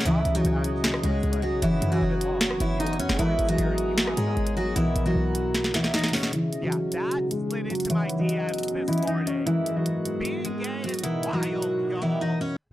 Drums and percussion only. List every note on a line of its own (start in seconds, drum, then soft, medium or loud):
0.01 snare loud
0.06 closed hi-hat medium
0.25 closed hi-hat medium
0.35 closed hi-hat medium
0.45 closed hi-hat medium
0.64 closed hi-hat medium
0.84 finger snap loud
0.84 snare loud
0.84 closed hi-hat medium
0.94 cross-stick loud
1.03 closed hi-hat medium
1.23 closed hi-hat soft
1.33 closed hi-hat medium
1.62 closed hi-hat medium
1.82 closed hi-hat medium
2.21 closed hi-hat medium
2.41 finger snap loud
2.41 snare loud
2.41 closed hi-hat medium
2.51 cross-stick loud
2.60 closed hi-hat medium
2.80 closed hi-hat medium
2.87 closed hi-hat medium
2.93 closed hi-hat soft
3.00 closed hi-hat medium
3.09 finger snap medium
3.09 snare medium
3.19 closed hi-hat medium
3.39 closed hi-hat medium
3.49 closed hi-hat medium
3.58 closed hi-hat medium
3.78 closed hi-hat medium
3.98 finger snap loud
3.98 snare loud
3.98 closed hi-hat medium
4.07 cross-stick loud
4.17 closed hi-hat medium
4.37 closed hi-hat soft
4.47 closed hi-hat medium
4.76 closed hi-hat medium
4.96 closed hi-hat medium
5.35 closed hi-hat medium
5.54 snare medium
5.54 closed hi-hat medium
5.64 snare medium
5.74 snare medium
5.74 closed hi-hat medium
5.84 snare medium
5.94 snare loud
5.94 closed hi-hat medium
5.99 closed hi-hat medium
6.04 snare medium
6.04 closed hi-hat medium
6.08 closed hi-hat medium
6.13 snare loud
6.13 open hi-hat medium
6.23 snare loud
6.33 closed hi-hat medium
6.53 closed hi-hat medium
6.72 closed hi-hat medium
6.92 closed hi-hat medium
7.11 closed hi-hat medium
7.31 closed hi-hat medium
7.51 closed hi-hat medium
7.70 closed hi-hat soft
7.75 closed hi-hat medium
7.80 closed hi-hat medium
7.85 closed hi-hat medium
7.90 closed hi-hat medium
8.09 closed hi-hat medium
8.29 closed hi-hat medium
8.49 closed hi-hat soft
8.54 closed hi-hat medium
8.58 closed hi-hat medium
8.63 closed hi-hat medium
8.68 closed hi-hat medium
8.88 closed hi-hat medium
8.93 closed hi-hat medium
8.98 closed hi-hat medium
9.03 closed hi-hat medium
9.07 closed hi-hat medium
9.27 closed hi-hat medium
9.47 closed hi-hat medium
9.66 closed hi-hat medium
9.86 closed hi-hat medium
10.05 closed hi-hat medium
10.25 closed hi-hat medium
10.45 closed hi-hat medium
10.64 closed hi-hat medium
10.84 closed hi-hat soft
10.89 closed hi-hat medium
10.94 closed hi-hat medium
10.99 closed hi-hat medium
11.04 closed hi-hat medium
11.23 closed hi-hat medium
11.43 closed hi-hat medium
11.62 closed hi-hat medium